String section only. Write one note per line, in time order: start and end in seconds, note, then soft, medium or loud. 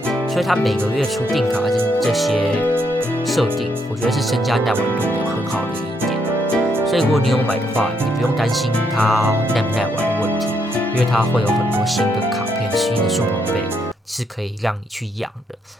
0.05 2.01 A3 medium
0.05 2.01 G4 medium
0.05 2.01 A4 medium
0.05 3.98 E5 medium
2.04 4.00 D4 medium
2.04 4.00 G#4 medium
2.04 4.00 B4 medium
4.02 5.99 C4 medium
4.02 6.97 G4 medium
4.02 5.99 A4 medium
4.02 5.99 E5 medium
6.01 6.99 D4 medium
6.01 7.98 A#4 medium
6.01 6.99 E5 medium
7.00 7.98 C#4 medium
7.00 7.99 A4 medium
7.00 7.98 G5 medium
8.01 11.94 D4 medium
8.01 9.97 C5 medium
8.01 11.94 E5 medium
9.99 11.96 F4 medium
9.99 11.95 G#4 medium
11.96 12.95 C4 medium
11.96 12.95 A4 medium
11.96 12.95 B4 medium
11.96 12.95 G5 medium
12.98 13.92 D4 medium
12.98 13.92 F#4 medium
12.98 13.92 A#4 medium
12.98 13.92 E5 medium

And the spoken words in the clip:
所以它每个月出定卡，就是这些设定，我觉得是增加耐玩度的很好的一点。所以如果你有买的话，你不用担心它耐不耐玩的问题，因为它会有很多新的卡片、新的数码宝贝是可以让你去养的，